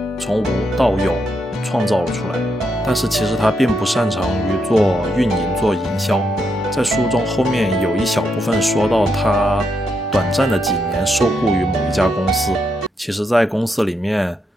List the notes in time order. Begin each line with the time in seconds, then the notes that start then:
Already playing: G1 G2 D3 B3 D4 G4
0.18 G4
0.45 B1 B2 F#3 A3 D4 F#4 A4 B4
0.72 A3 D4 F#4 B4
0.98 B2 F#3 A3 D4 F#4 A4 B4 D5
1.26 A3 D4 F#4 A4 B4
1.52 B2 A3 D4 F#4 B4
1.80 F#3 A3 D4 F#4 B4 D5
2.07 B1 B2 C#3 F#3 A3 D4 F#4 A4 B4
2.33 B2 A3 D4 F#4 B4
2.60 A1 A2 D3 D4 E4 F#4 E5
2.87 A3 D4 E4 F#4
3.15 A2 D3 D4 E4 F#4 D5
3.41 D4 E4 F#4 E5
3.68 A2 D3 A3 D4 E4 F#4
3.95 F#3 D4 E4 F#4 D5
4.22 D2 A2 D3 D4 E4 F#4 E5
4.49 F#3 D4 E4 F#4
4.76 G1 G2 G3 B3 D4 A4
5.03 A3 B3 D4 A4 B4
5.30 G3 B3 D4 A4 G5
5.57 B3 D4 A4
5.84 G2 G3 A3 B3 D4 A4
6.10 G3 B3 D4 A4 G5
6.37 G1 F#2 G3 B3 D4 A4
6.64 G2 B3 D4 A4 B4
6.91 A1 A2 A3 C#4 E4 A4 E5
7.18 C#4 E4 A4
7.45 A2 A3 C#4 E4 A4 C#5
7.72 C#4 E4 A4 E5
7.98 A2 A3 C#4 E4 A4
8.25 E3 C#4 E4 A4 C#5
8.52 A1 A2 A3 C#4 E4 A4 E5
8.79 G1 E3 C#4 E4 A4
9.06 G1 G2 D3 G3 B3 D4 G4 G5
9.33 G3 B3 D4 G4 D5
9.60 G3 B3 D4 G4
9.86 G3 B3 D4 G4 G5
10.13 G1 G2 D3 G3 B3 D4 G4 D5
10.40 G3 B3 D4 G4
10.67 G3 B3 D4 G4 G5
10.93 C#2 G3 B3 D4 G4 D5
11.20 D2 D3 A3 B3 F#4
11.47 A3 B3 F#4 F#5
11.74 D3 A3 B3 F#4 D5
12.00 A3 B3 F#4
12.27 D2 D3 A3 B3 F#4 F#5
12.54 A3 B3 F#4 D5
12.81 D3 A3 B3 F#4